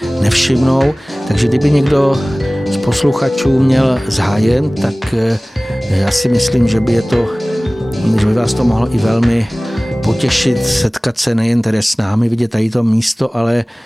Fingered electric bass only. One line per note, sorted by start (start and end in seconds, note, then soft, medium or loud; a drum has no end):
0.03 0.50 F1 medium
0.55 0.66 F2 loud
1.35 muted fingered electric bass stroke soft
1.48 1.58 G1 loud
1.61 1.71 D2 loud
2.13 2.61 G1 medium
2.66 2.76 G2 loud
3.45 muted fingered electric bass stroke soft
3.59 3.68 G1 loud
3.71 3.82 D2 loud
4.24 4.72 G1 medium
4.77 4.87 G2 loud
5.56 muted fingered electric bass stroke soft
5.69 5.79 C2 loud
5.82 5.92 G1 loud
6.35 6.82 C2 medium
6.87 6.98 G1 loud
7.66 muted fingered electric bass stroke soft
7.80 7.89 C2 loud
7.92 8.03 G1 loud
8.45 8.93 C2 medium
8.98 9.08 G1 loud
9.77 muted fingered electric bass stroke soft
9.91 10.00 C2 loud
10.03 10.13 G1 loud
10.56 10.86 C2 medium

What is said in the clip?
nevšimnou. Takže kdyby někdo z posluchačů měl zájem, tak eh, já si myslím, že by je to že by vás to mohlo i velmi potěšit, setkat se nejen tedy s námi, vidět tady to místo, ale